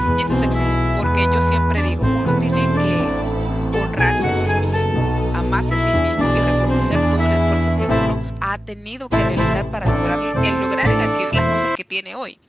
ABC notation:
X:1
M:4/4
L:1/16
Q:1/4=122
K:Am
V:1 name="Bandoneon"
B2 c2 e4 B6 d2 | c2 B2 c2 d4 z4 a2 | ^g2 ^f2 g2 a4 z4 e2- | e2 d4 c2 d2 e4- e A |
[cea]2 z8 [cea]2 [cea]2 z2 | [Ad]4 [Ac]4 [Ad]4 [ce]4 |]
V:2 name="String section"
z16 | [CEA]2 [CEA]6 [CEA]8 | [B,^DA]2 [B,DA]6 [B,DA]8 | [DE^G]2 [DEG]6 [DEG]8 |
[CEA]2 z8 [CEA]2 [CEA]2 z2 | [CEA]2 z2 [CEA]2 z2 [CEA]2 z2 [CEA]2 z2 |]
V:3 name="Violin"
B,2 C2 E4 B,6 D2 | C2 B,2 C2 D4 z4 A2 | ^G2 ^F2 G2 A4 z4 E2- | E2 D4 C2 D2 E4- E A, |
E2 z8 E2 E2 z2 | D4 C4 D4 E4 |]
V:4 name="Grand piano" clef=bass
[E,,E,^G,B,^G]2 [B,,,B,,E,G,B,G]6 [E,,E,G,B,G]8 | [A,,,A,,E,A,CA]2 [E,,,E,,E,A,CA]6 [A,,,A,,E,A,CA]8 | [B,,,B,,^F,B,^DA]2 [^F,,,^F,,F,B,DA]6 [B,,,B,,F,B,DA]8 | [E,,E,B,D^G]2 [B,,,B,,E,B,DG]6 [E,,E,B,DG]8 |
[C,E,A,]2 z8 [C,E,A,]2 [C,E,A,]2 z2 | [A,,,A,,E,A,CA]2 z2 [E,,,E,,E,A,CA]2 z2 [A,,,A,,E,A,CA]2 z2 [E,,,E,,E,A,CA]2 z2 |]
V:5 name="Double bass" clef=bass
E,,2 B,,,6 E,,8 | A,,,2 E,,,6 A,,,8 | B,,,2 ^F,,,6 B,,,8 | E,,2 B,,,6 E,,8 |
A,,,2 z8 A,,,2 A,,,2 z2 | A,,,2 z2 E,,,2 z2 A,,,2 z2 E,,,2 z2 |]